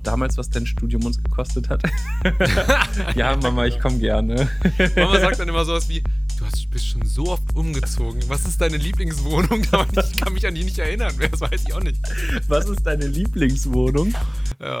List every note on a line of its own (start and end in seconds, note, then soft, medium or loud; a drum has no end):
0.00 3.63 A1 medium
0.06 open hi-hat medium
0.30 kick loud
0.54 open hi-hat medium
0.78 kick loud
1.01 open hi-hat medium
1.25 kick loud
1.49 open hi-hat medium
1.73 kick loud
1.97 open hi-hat medium
2.21 kick loud
2.45 open hi-hat medium
2.69 kick loud
2.93 open hi-hat medium
3.17 kick loud
3.41 open hi-hat medium
3.65 7.47 G1 medium
3.65 kick loud
3.89 open hi-hat medium
4.13 kick loud
4.38 open hi-hat medium
4.62 kick loud
4.85 open hi-hat medium
5.10 kick loud
5.33 open hi-hat medium
5.58 kick loud
5.82 open hi-hat medium
6.06 kick loud
6.30 open hi-hat medium
6.54 kick loud
6.78 open hi-hat medium
7.02 kick loud
7.25 open hi-hat medium
7.49 11.31 A1 medium
7.49 kick loud
7.49 shaker soft
7.62 shaker soft
7.73 open hi-hat medium
7.86 shaker medium
7.97 kick loud
7.97 shaker soft
8.10 shaker soft
8.21 open hi-hat medium
8.34 shaker medium
8.45 kick loud
8.45 shaker soft
8.58 shaker soft
8.70 open hi-hat medium
8.82 shaker medium
8.93 kick loud
8.93 shaker soft
9.06 shaker soft
9.17 open hi-hat medium
9.30 shaker medium
9.41 kick loud
9.41 shaker soft
9.54 shaker soft
9.66 open hi-hat medium
9.78 shaker medium
9.89 kick loud
9.89 shaker soft
10.02 shaker soft
10.13 open hi-hat medium
10.26 shaker medium
10.37 kick loud
10.37 shaker soft
10.50 shaker soft
10.61 open hi-hat medium
10.74 shaker medium
10.85 kick loud
10.85 shaker soft
10.98 shaker soft
11.09 open hi-hat medium
11.22 shaker medium
11.33 14.52 G1 medium
11.33 kick loud
11.33 shaker soft
11.46 shaker soft
11.57 open hi-hat medium
11.70 shaker medium
11.81 kick loud
11.81 shaker soft
11.94 shaker soft
12.05 open hi-hat medium
12.18 shaker medium
12.29 kick loud
12.29 shaker soft
12.42 shaker soft
12.53 open hi-hat medium
12.66 shaker medium
12.77 kick medium
12.77 shaker soft
12.90 shaker soft
13.01 open hi-hat medium
13.14 shaker medium
13.25 kick loud
13.25 shaker medium
13.38 shaker soft
13.49 open hi-hat medium
13.62 shaker medium
13.73 kick loud
13.73 shaker soft
13.86 shaker soft
13.97 open hi-hat medium
14.10 shaker medium
14.21 kick loud
14.21 shaker soft
14.34 shaker soft
14.46 open hi-hat medium